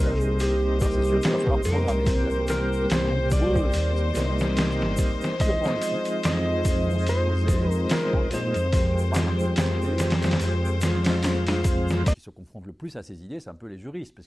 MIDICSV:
0, 0, Header, 1, 6, 480
1, 0, Start_track
1, 0, Tempo, 833333
1, 1191, Time_signature, 4, 2, 24, 8
1, 6996, End_track
2, 0, Start_track
2, 0, Title_t, "Electric slide guitar"
2, 0, Program_c, 0, 29
2, 0, Note_on_c, 0, 70, 82
2, 114, Note_off_c, 0, 70, 0
2, 114, Note_on_c, 0, 68, 82
2, 236, Note_on_c, 0, 67, 78
2, 248, Note_off_c, 0, 68, 0
2, 466, Note_off_c, 0, 67, 0
2, 473, Note_on_c, 0, 67, 87
2, 953, Note_on_c, 0, 70, 92
2, 966, Note_off_c, 0, 67, 0
2, 1409, Note_off_c, 0, 70, 0
2, 1440, Note_on_c, 0, 70, 85
2, 1678, Note_off_c, 0, 70, 0
2, 1681, Note_on_c, 0, 72, 88
2, 1913, Note_off_c, 0, 72, 0
2, 1916, Note_on_c, 0, 74, 93
2, 2850, Note_off_c, 0, 74, 0
2, 3117, Note_on_c, 0, 75, 108
2, 3571, Note_off_c, 0, 75, 0
2, 3603, Note_on_c, 0, 75, 94
2, 4054, Note_off_c, 0, 75, 0
2, 4085, Note_on_c, 0, 72, 95
2, 4437, Note_off_c, 0, 72, 0
2, 4437, Note_on_c, 0, 70, 95
2, 4561, Note_off_c, 0, 70, 0
2, 4563, Note_on_c, 0, 70, 81
2, 4801, Note_off_c, 0, 70, 0
2, 4803, Note_on_c, 0, 72, 81
2, 6694, Note_off_c, 0, 72, 0
2, 6957, Note_on_c, 0, 75, 108
2, 6996, Note_off_c, 0, 75, 0
2, 6996, End_track
3, 0, Start_track
3, 0, Title_t, "String section"
3, 0, Program_c, 1, 48
3, 0, Note_on_c, 1, 72, 71
3, 6957, Note_on_c, 1, 70, 83
3, 6958, Note_on_c, 1, 58, 81
3, 6959, Note_off_c, 1, 72, 0
3, 6996, Note_off_c, 1, 58, 0
3, 6996, Note_off_c, 1, 70, 0
3, 6996, End_track
4, 0, Start_track
4, 0, Title_t, "Tonewheel organ"
4, 0, Program_c, 2, 16
4, 0, Note_on_c, 2, 55, 78
4, 0, Note_on_c, 2, 58, 77
4, 0, Note_on_c, 2, 60, 73
4, 0, Note_on_c, 2, 63, 90
4, 921, Note_off_c, 2, 55, 0
4, 925, Note_off_c, 2, 58, 0
4, 930, Note_off_c, 2, 60, 0
4, 935, Note_off_c, 2, 63, 0
4, 944, Note_on_c, 2, 55, 74
4, 948, Note_on_c, 2, 58, 71
4, 952, Note_on_c, 2, 60, 68
4, 958, Note_on_c, 2, 63, 82
4, 1150, Note_off_c, 2, 55, 0
4, 1152, Note_off_c, 2, 58, 0
4, 1155, Note_off_c, 2, 60, 0
4, 1157, Note_off_c, 2, 63, 0
4, 1175, Note_on_c, 2, 55, 81
4, 1184, Note_on_c, 2, 58, 72
4, 1193, Note_on_c, 2, 60, 70
4, 1204, Note_on_c, 2, 67, 82
4, 2358, Note_off_c, 2, 55, 0
4, 2363, Note_off_c, 2, 58, 0
4, 2367, Note_off_c, 2, 60, 0
4, 2373, Note_off_c, 2, 67, 0
4, 2379, Note_on_c, 2, 55, 90
4, 2388, Note_on_c, 2, 58, 77
4, 2399, Note_on_c, 2, 60, 86
4, 2404, Note_on_c, 2, 63, 94
4, 3080, Note_off_c, 2, 55, 0
4, 3085, Note_off_c, 2, 58, 0
4, 3090, Note_off_c, 2, 60, 0
4, 3093, Note_off_c, 2, 63, 0
4, 3105, Note_on_c, 2, 53, 89
4, 3113, Note_on_c, 2, 56, 78
4, 3124, Note_on_c, 2, 60, 76
4, 3131, Note_on_c, 2, 63, 94
4, 4763, Note_off_c, 2, 53, 0
4, 4767, Note_off_c, 2, 56, 0
4, 4773, Note_off_c, 2, 60, 0
4, 4776, Note_off_c, 2, 63, 0
4, 4787, Note_on_c, 2, 53, 79
4, 4793, Note_on_c, 2, 56, 70
4, 4797, Note_on_c, 2, 60, 74
4, 4800, Note_on_c, 2, 63, 85
4, 4992, Note_off_c, 2, 53, 0
4, 4995, Note_off_c, 2, 56, 0
4, 4997, Note_off_c, 2, 60, 0
4, 4998, Note_off_c, 2, 63, 0
4, 5024, Note_on_c, 2, 53, 76
4, 5034, Note_on_c, 2, 56, 71
4, 5043, Note_on_c, 2, 60, 70
4, 5053, Note_on_c, 2, 67, 84
4, 6203, Note_off_c, 2, 53, 0
4, 6208, Note_off_c, 2, 56, 0
4, 6213, Note_off_c, 2, 60, 0
4, 6217, Note_off_c, 2, 67, 0
4, 6222, Note_on_c, 2, 53, 79
4, 6231, Note_on_c, 2, 56, 71
4, 6240, Note_on_c, 2, 60, 71
4, 6248, Note_on_c, 2, 65, 93
4, 6922, Note_off_c, 2, 53, 0
4, 6926, Note_off_c, 2, 56, 0
4, 6931, Note_off_c, 2, 60, 0
4, 6935, Note_off_c, 2, 65, 0
4, 6946, Note_on_c, 2, 55, 88
4, 6954, Note_on_c, 2, 58, 80
4, 6963, Note_on_c, 2, 60, 79
4, 6972, Note_on_c, 2, 63, 97
4, 6996, Note_off_c, 2, 55, 0
4, 6996, Note_off_c, 2, 58, 0
4, 6996, Note_off_c, 2, 60, 0
4, 6996, Note_off_c, 2, 63, 0
4, 6996, End_track
5, 0, Start_track
5, 0, Title_t, "Detuned saw bass"
5, 0, Program_c, 3, 39
5, 0, Note_on_c, 3, 36, 92
5, 689, Note_off_c, 3, 36, 0
5, 953, Note_on_c, 3, 41, 83
5, 1073, Note_off_c, 3, 41, 0
5, 1088, Note_on_c, 3, 36, 82
5, 1651, Note_off_c, 3, 36, 0
5, 1673, Note_on_c, 3, 36, 93
5, 2132, Note_off_c, 3, 36, 0
5, 2156, Note_on_c, 3, 39, 87
5, 2369, Note_off_c, 3, 39, 0
5, 2395, Note_on_c, 3, 36, 81
5, 2773, Note_on_c, 3, 31, 90
5, 2782, Note_off_c, 3, 36, 0
5, 2861, Note_off_c, 3, 31, 0
5, 3598, Note_on_c, 3, 41, 95
5, 4535, Note_off_c, 3, 41, 0
5, 4794, Note_on_c, 3, 46, 84
5, 4913, Note_off_c, 3, 46, 0
5, 4928, Note_on_c, 3, 41, 82
5, 5491, Note_off_c, 3, 41, 0
5, 5512, Note_on_c, 3, 41, 93
5, 5972, Note_off_c, 3, 41, 0
5, 5992, Note_on_c, 3, 41, 86
5, 6932, Note_off_c, 3, 41, 0
5, 6996, End_track
6, 0, Start_track
6, 0, Title_t, "Drums"
6, 118, Note_on_c, 9, 82, 37
6, 176, Note_off_c, 9, 82, 0
6, 226, Note_on_c, 9, 82, 47
6, 231, Note_on_c, 9, 46, 81
6, 284, Note_off_c, 9, 82, 0
6, 289, Note_off_c, 9, 46, 0
6, 463, Note_on_c, 9, 82, 82
6, 469, Note_on_c, 9, 36, 81
6, 471, Note_on_c, 9, 46, 57
6, 521, Note_off_c, 9, 82, 0
6, 527, Note_off_c, 9, 36, 0
6, 529, Note_off_c, 9, 46, 0
6, 601, Note_on_c, 9, 82, 41
6, 659, Note_off_c, 9, 82, 0
6, 701, Note_on_c, 9, 82, 42
6, 709, Note_on_c, 9, 46, 82
6, 719, Note_on_c, 9, 38, 115
6, 759, Note_off_c, 9, 82, 0
6, 767, Note_off_c, 9, 46, 0
6, 777, Note_off_c, 9, 38, 0
6, 846, Note_on_c, 9, 36, 90
6, 904, Note_off_c, 9, 36, 0
6, 941, Note_on_c, 9, 82, 82
6, 951, Note_on_c, 9, 46, 62
6, 998, Note_off_c, 9, 82, 0
6, 1008, Note_off_c, 9, 46, 0
6, 1082, Note_on_c, 9, 82, 37
6, 1085, Note_on_c, 9, 42, 42
6, 1140, Note_off_c, 9, 82, 0
6, 1142, Note_off_c, 9, 42, 0
6, 1188, Note_on_c, 9, 82, 48
6, 1189, Note_on_c, 9, 36, 106
6, 1189, Note_on_c, 9, 46, 81
6, 1245, Note_off_c, 9, 82, 0
6, 1247, Note_off_c, 9, 36, 0
6, 1247, Note_off_c, 9, 46, 0
6, 1326, Note_on_c, 9, 82, 28
6, 1384, Note_off_c, 9, 82, 0
6, 1427, Note_on_c, 9, 82, 67
6, 1429, Note_on_c, 9, 46, 61
6, 1439, Note_on_c, 9, 38, 44
6, 1485, Note_off_c, 9, 82, 0
6, 1487, Note_off_c, 9, 46, 0
6, 1497, Note_off_c, 9, 38, 0
6, 1572, Note_on_c, 9, 82, 36
6, 1630, Note_off_c, 9, 82, 0
6, 1669, Note_on_c, 9, 46, 82
6, 1674, Note_on_c, 9, 82, 44
6, 1679, Note_on_c, 9, 38, 116
6, 1727, Note_off_c, 9, 46, 0
6, 1731, Note_off_c, 9, 82, 0
6, 1737, Note_off_c, 9, 38, 0
6, 1905, Note_on_c, 9, 82, 86
6, 1909, Note_on_c, 9, 46, 66
6, 1910, Note_on_c, 9, 36, 93
6, 1963, Note_off_c, 9, 82, 0
6, 1967, Note_off_c, 9, 46, 0
6, 1968, Note_off_c, 9, 36, 0
6, 2047, Note_on_c, 9, 36, 92
6, 2049, Note_on_c, 9, 82, 30
6, 2105, Note_off_c, 9, 36, 0
6, 2107, Note_off_c, 9, 82, 0
6, 2147, Note_on_c, 9, 82, 46
6, 2152, Note_on_c, 9, 46, 78
6, 2204, Note_off_c, 9, 82, 0
6, 2209, Note_off_c, 9, 46, 0
6, 2390, Note_on_c, 9, 82, 76
6, 2391, Note_on_c, 9, 46, 60
6, 2402, Note_on_c, 9, 38, 32
6, 2448, Note_off_c, 9, 82, 0
6, 2449, Note_off_c, 9, 46, 0
6, 2459, Note_off_c, 9, 38, 0
6, 2528, Note_on_c, 9, 82, 34
6, 2541, Note_on_c, 9, 38, 52
6, 2586, Note_off_c, 9, 82, 0
6, 2598, Note_off_c, 9, 38, 0
6, 2631, Note_on_c, 9, 46, 85
6, 2631, Note_on_c, 9, 82, 40
6, 2641, Note_on_c, 9, 38, 108
6, 2688, Note_off_c, 9, 46, 0
6, 2688, Note_off_c, 9, 82, 0
6, 2699, Note_off_c, 9, 38, 0
6, 2777, Note_on_c, 9, 38, 42
6, 2835, Note_off_c, 9, 38, 0
6, 2862, Note_on_c, 9, 82, 90
6, 2871, Note_on_c, 9, 36, 83
6, 2872, Note_on_c, 9, 46, 59
6, 2920, Note_off_c, 9, 82, 0
6, 2929, Note_off_c, 9, 36, 0
6, 2929, Note_off_c, 9, 46, 0
6, 3002, Note_on_c, 9, 82, 35
6, 3019, Note_on_c, 9, 38, 50
6, 3060, Note_off_c, 9, 82, 0
6, 3077, Note_off_c, 9, 38, 0
6, 3109, Note_on_c, 9, 46, 82
6, 3111, Note_on_c, 9, 36, 106
6, 3113, Note_on_c, 9, 82, 49
6, 3167, Note_off_c, 9, 46, 0
6, 3168, Note_off_c, 9, 36, 0
6, 3170, Note_off_c, 9, 82, 0
6, 3247, Note_on_c, 9, 82, 30
6, 3258, Note_on_c, 9, 38, 41
6, 3305, Note_off_c, 9, 82, 0
6, 3315, Note_off_c, 9, 38, 0
6, 3350, Note_on_c, 9, 46, 65
6, 3354, Note_on_c, 9, 82, 70
6, 3407, Note_off_c, 9, 46, 0
6, 3411, Note_off_c, 9, 82, 0
6, 3485, Note_on_c, 9, 82, 33
6, 3486, Note_on_c, 9, 42, 42
6, 3543, Note_off_c, 9, 82, 0
6, 3544, Note_off_c, 9, 42, 0
6, 3591, Note_on_c, 9, 46, 85
6, 3593, Note_on_c, 9, 82, 51
6, 3601, Note_on_c, 9, 38, 113
6, 3648, Note_off_c, 9, 46, 0
6, 3651, Note_off_c, 9, 82, 0
6, 3659, Note_off_c, 9, 38, 0
6, 3829, Note_on_c, 9, 82, 83
6, 3830, Note_on_c, 9, 46, 67
6, 3831, Note_on_c, 9, 36, 88
6, 3887, Note_off_c, 9, 82, 0
6, 3888, Note_off_c, 9, 36, 0
6, 3888, Note_off_c, 9, 46, 0
6, 3975, Note_on_c, 9, 82, 31
6, 4033, Note_off_c, 9, 82, 0
6, 4069, Note_on_c, 9, 46, 76
6, 4073, Note_on_c, 9, 82, 44
6, 4127, Note_off_c, 9, 46, 0
6, 4131, Note_off_c, 9, 82, 0
6, 4309, Note_on_c, 9, 46, 57
6, 4310, Note_on_c, 9, 36, 83
6, 4314, Note_on_c, 9, 82, 90
6, 4366, Note_off_c, 9, 46, 0
6, 4367, Note_off_c, 9, 36, 0
6, 4372, Note_off_c, 9, 82, 0
6, 4443, Note_on_c, 9, 82, 38
6, 4501, Note_off_c, 9, 82, 0
6, 4547, Note_on_c, 9, 46, 83
6, 4548, Note_on_c, 9, 82, 47
6, 4558, Note_on_c, 9, 38, 110
6, 4605, Note_off_c, 9, 46, 0
6, 4606, Note_off_c, 9, 82, 0
6, 4615, Note_off_c, 9, 38, 0
6, 4685, Note_on_c, 9, 36, 86
6, 4742, Note_off_c, 9, 36, 0
6, 4785, Note_on_c, 9, 46, 62
6, 4793, Note_on_c, 9, 82, 73
6, 4843, Note_off_c, 9, 46, 0
6, 4851, Note_off_c, 9, 82, 0
6, 4920, Note_on_c, 9, 42, 43
6, 4930, Note_on_c, 9, 82, 34
6, 4978, Note_off_c, 9, 42, 0
6, 4988, Note_off_c, 9, 82, 0
6, 5025, Note_on_c, 9, 46, 84
6, 5028, Note_on_c, 9, 36, 103
6, 5031, Note_on_c, 9, 82, 42
6, 5083, Note_off_c, 9, 46, 0
6, 5085, Note_off_c, 9, 36, 0
6, 5089, Note_off_c, 9, 82, 0
6, 5174, Note_on_c, 9, 82, 35
6, 5231, Note_off_c, 9, 82, 0
6, 5265, Note_on_c, 9, 82, 87
6, 5267, Note_on_c, 9, 46, 73
6, 5277, Note_on_c, 9, 38, 98
6, 5323, Note_off_c, 9, 82, 0
6, 5325, Note_off_c, 9, 46, 0
6, 5335, Note_off_c, 9, 38, 0
6, 5411, Note_on_c, 9, 82, 39
6, 5468, Note_off_c, 9, 82, 0
6, 5507, Note_on_c, 9, 46, 86
6, 5515, Note_on_c, 9, 82, 50
6, 5517, Note_on_c, 9, 38, 110
6, 5564, Note_off_c, 9, 46, 0
6, 5572, Note_off_c, 9, 82, 0
6, 5574, Note_off_c, 9, 38, 0
6, 5656, Note_on_c, 9, 82, 33
6, 5714, Note_off_c, 9, 82, 0
6, 5749, Note_on_c, 9, 46, 65
6, 5754, Note_on_c, 9, 82, 89
6, 5759, Note_on_c, 9, 38, 90
6, 5807, Note_off_c, 9, 46, 0
6, 5812, Note_off_c, 9, 82, 0
6, 5817, Note_off_c, 9, 38, 0
6, 5819, Note_on_c, 9, 46, 68
6, 5830, Note_on_c, 9, 38, 84
6, 5877, Note_off_c, 9, 46, 0
6, 5887, Note_off_c, 9, 38, 0
6, 5888, Note_on_c, 9, 46, 63
6, 5889, Note_on_c, 9, 82, 33
6, 5899, Note_on_c, 9, 38, 84
6, 5939, Note_off_c, 9, 46, 0
6, 5939, Note_on_c, 9, 46, 60
6, 5946, Note_off_c, 9, 82, 0
6, 5949, Note_off_c, 9, 38, 0
6, 5949, Note_on_c, 9, 38, 76
6, 5987, Note_off_c, 9, 46, 0
6, 5987, Note_on_c, 9, 46, 78
6, 5992, Note_on_c, 9, 82, 51
6, 6007, Note_off_c, 9, 38, 0
6, 6045, Note_off_c, 9, 46, 0
6, 6050, Note_off_c, 9, 82, 0
6, 6135, Note_on_c, 9, 82, 35
6, 6192, Note_off_c, 9, 82, 0
6, 6227, Note_on_c, 9, 82, 85
6, 6228, Note_on_c, 9, 46, 70
6, 6239, Note_on_c, 9, 38, 98
6, 6285, Note_off_c, 9, 82, 0
6, 6286, Note_off_c, 9, 46, 0
6, 6296, Note_off_c, 9, 38, 0
6, 6362, Note_on_c, 9, 46, 72
6, 6363, Note_on_c, 9, 82, 41
6, 6372, Note_on_c, 9, 38, 100
6, 6420, Note_off_c, 9, 46, 0
6, 6420, Note_off_c, 9, 82, 0
6, 6430, Note_off_c, 9, 38, 0
6, 6466, Note_on_c, 9, 46, 79
6, 6470, Note_on_c, 9, 82, 42
6, 6476, Note_on_c, 9, 38, 99
6, 6524, Note_off_c, 9, 46, 0
6, 6527, Note_off_c, 9, 82, 0
6, 6534, Note_off_c, 9, 38, 0
6, 6604, Note_on_c, 9, 46, 73
6, 6607, Note_on_c, 9, 82, 29
6, 6615, Note_on_c, 9, 38, 96
6, 6662, Note_off_c, 9, 46, 0
6, 6664, Note_off_c, 9, 82, 0
6, 6672, Note_off_c, 9, 38, 0
6, 6706, Note_on_c, 9, 46, 67
6, 6708, Note_on_c, 9, 36, 93
6, 6708, Note_on_c, 9, 82, 86
6, 6764, Note_off_c, 9, 46, 0
6, 6765, Note_off_c, 9, 82, 0
6, 6766, Note_off_c, 9, 36, 0
6, 6844, Note_on_c, 9, 82, 37
6, 6857, Note_on_c, 9, 38, 50
6, 6901, Note_off_c, 9, 82, 0
6, 6915, Note_off_c, 9, 38, 0
6, 6948, Note_on_c, 9, 46, 86
6, 6948, Note_on_c, 9, 82, 49
6, 6949, Note_on_c, 9, 36, 108
6, 6996, Note_off_c, 9, 36, 0
6, 6996, Note_off_c, 9, 46, 0
6, 6996, Note_off_c, 9, 82, 0
6, 6996, End_track
0, 0, End_of_file